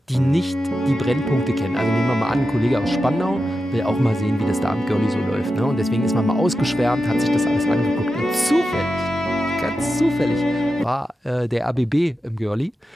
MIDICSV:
0, 0, Header, 1, 3, 480
1, 0, Start_track
1, 0, Key_signature, 3, "minor"
1, 0, Tempo, 1100917
1, 63, Time_signature, 3, 2, 24, 8
1, 542, Tempo, 1052632
1, 2462, Tempo, 1132075
1, 2942, Tempo, 1079137
1, 3422, Tempo, 1058201
1, 4382, Tempo, 1018676
1, 4879, End_track
2, 0, Start_track
2, 0, Title_t, "Cello"
2, 0, Program_c, 0, 42
2, 66, Note_on_c, 0, 61, 53
2, 779, Note_on_c, 0, 64, 51
2, 786, Note_off_c, 0, 61, 0
2, 1015, Note_on_c, 0, 62, 43
2, 1021, Note_off_c, 0, 64, 0
2, 1500, Note_off_c, 0, 62, 0
2, 1502, Note_on_c, 0, 61, 55
2, 1980, Note_on_c, 0, 59, 50
2, 1987, Note_off_c, 0, 61, 0
2, 2460, Note_on_c, 0, 57, 51
2, 2466, Note_off_c, 0, 59, 0
2, 2939, Note_on_c, 0, 62, 56
2, 2945, Note_off_c, 0, 57, 0
2, 3665, Note_on_c, 0, 66, 57
2, 3671, Note_off_c, 0, 62, 0
2, 3904, Note_on_c, 0, 64, 55
2, 3911, Note_off_c, 0, 66, 0
2, 4384, Note_off_c, 0, 64, 0
2, 4388, Note_on_c, 0, 62, 57
2, 4864, Note_on_c, 0, 61, 51
2, 4871, Note_off_c, 0, 62, 0
2, 4879, Note_off_c, 0, 61, 0
2, 4879, End_track
3, 0, Start_track
3, 0, Title_t, "Grand piano"
3, 0, Program_c, 1, 0
3, 62, Note_on_c, 1, 42, 34
3, 143, Control_c, 1, 64, 127
3, 299, Note_off_c, 1, 42, 0
3, 309, Note_on_c, 1, 54, 26
3, 310, Note_on_c, 1, 57, 26
3, 312, Note_on_c, 1, 61, 29
3, 526, Note_off_c, 1, 54, 0
3, 526, Note_off_c, 1, 57, 0
3, 527, Note_off_c, 1, 61, 0
3, 543, Note_on_c, 1, 54, 25
3, 545, Note_on_c, 1, 57, 25
3, 548, Note_on_c, 1, 61, 28
3, 764, Note_off_c, 1, 54, 0
3, 765, Note_off_c, 1, 57, 0
3, 767, Note_off_c, 1, 61, 0
3, 784, Note_on_c, 1, 54, 25
3, 786, Note_on_c, 1, 57, 26
3, 787, Note_on_c, 1, 61, 29
3, 1006, Note_off_c, 1, 54, 0
3, 1007, Note_off_c, 1, 57, 0
3, 1007, Note_off_c, 1, 61, 0
3, 1022, Note_on_c, 1, 37, 34
3, 1029, Control_c, 1, 64, 0
3, 1117, Control_c, 1, 64, 127
3, 1258, Note_off_c, 1, 37, 0
3, 1264, Note_on_c, 1, 53, 23
3, 1265, Note_on_c, 1, 59, 25
3, 1265, Note_on_c, 1, 61, 24
3, 1488, Note_off_c, 1, 53, 0
3, 1489, Note_off_c, 1, 59, 0
3, 1489, Note_off_c, 1, 61, 0
3, 1507, Note_on_c, 1, 42, 33
3, 1516, Control_c, 1, 64, 0
3, 1596, Control_c, 1, 64, 127
3, 1740, Note_off_c, 1, 42, 0
3, 1746, Note_on_c, 1, 54, 27
3, 1748, Note_on_c, 1, 57, 28
3, 1749, Note_on_c, 1, 61, 30
3, 1968, Note_off_c, 1, 54, 0
3, 1969, Note_off_c, 1, 57, 0
3, 1970, Note_off_c, 1, 61, 0
3, 1985, Note_on_c, 1, 54, 29
3, 1986, Note_on_c, 1, 57, 29
3, 1988, Note_on_c, 1, 61, 30
3, 2205, Note_off_c, 1, 54, 0
3, 2205, Note_off_c, 1, 57, 0
3, 2206, Note_off_c, 1, 61, 0
3, 2223, Note_on_c, 1, 54, 26
3, 2225, Note_on_c, 1, 57, 26
3, 2225, Note_on_c, 1, 61, 29
3, 2444, Note_off_c, 1, 54, 0
3, 2445, Note_off_c, 1, 57, 0
3, 2445, Note_off_c, 1, 61, 0
3, 2460, Note_on_c, 1, 54, 25
3, 2463, Note_on_c, 1, 57, 22
3, 2464, Note_on_c, 1, 61, 26
3, 2681, Note_off_c, 1, 54, 0
3, 2683, Note_off_c, 1, 57, 0
3, 2683, Note_off_c, 1, 61, 0
3, 2696, Note_on_c, 1, 54, 24
3, 2698, Note_on_c, 1, 57, 22
3, 2699, Note_on_c, 1, 61, 27
3, 2924, Note_off_c, 1, 54, 0
3, 2925, Note_off_c, 1, 57, 0
3, 2926, Note_off_c, 1, 61, 0
3, 2940, Note_on_c, 1, 35, 34
3, 2951, Control_c, 1, 64, 0
3, 3022, Control_c, 1, 64, 127
3, 3177, Note_off_c, 1, 35, 0
3, 3186, Note_on_c, 1, 54, 27
3, 3186, Note_on_c, 1, 57, 26
3, 3189, Note_on_c, 1, 59, 30
3, 3405, Note_off_c, 1, 54, 0
3, 3405, Note_off_c, 1, 57, 0
3, 3406, Note_off_c, 1, 59, 0
3, 3421, Note_on_c, 1, 54, 25
3, 3424, Note_on_c, 1, 57, 27
3, 3426, Note_on_c, 1, 59, 31
3, 3644, Note_off_c, 1, 54, 0
3, 3645, Note_off_c, 1, 57, 0
3, 3646, Note_off_c, 1, 59, 0
3, 3661, Note_on_c, 1, 54, 27
3, 3664, Note_on_c, 1, 57, 28
3, 3666, Note_on_c, 1, 59, 29
3, 3884, Note_off_c, 1, 54, 0
3, 3886, Note_off_c, 1, 57, 0
3, 3886, Note_off_c, 1, 59, 0
3, 3902, Note_on_c, 1, 30, 37
3, 3911, Control_c, 1, 64, 0
3, 3981, Control_c, 1, 64, 127
3, 4137, Note_off_c, 1, 30, 0
3, 4144, Note_on_c, 1, 54, 23
3, 4145, Note_on_c, 1, 58, 24
3, 4147, Note_on_c, 1, 61, 28
3, 4365, Note_off_c, 1, 54, 0
3, 4365, Note_off_c, 1, 58, 0
3, 4367, Note_off_c, 1, 61, 0
3, 4380, Note_on_c, 1, 35, 35
3, 4392, Control_c, 1, 64, 0
3, 4476, Control_c, 1, 64, 127
3, 4615, Note_off_c, 1, 35, 0
3, 4622, Note_on_c, 1, 54, 26
3, 4624, Note_on_c, 1, 59, 31
3, 4844, Note_off_c, 1, 54, 0
3, 4845, Note_off_c, 1, 59, 0
3, 4859, Note_on_c, 1, 54, 29
3, 4862, Note_on_c, 1, 59, 32
3, 4879, Note_off_c, 1, 54, 0
3, 4879, Note_off_c, 1, 59, 0
3, 4879, End_track
0, 0, End_of_file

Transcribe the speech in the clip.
die nicht die Brennpunkte kennen. Also nehmen wir mal an, ein Kollege aus Spandau will auch mal sehen, wie das da im Girlie so läuft. Ne? Und deswegen ist man mal ausgeschwärmt, hat sich das alles angeguckt. Und zufällig, ganz zufällig, war äh, der RBB im Girlie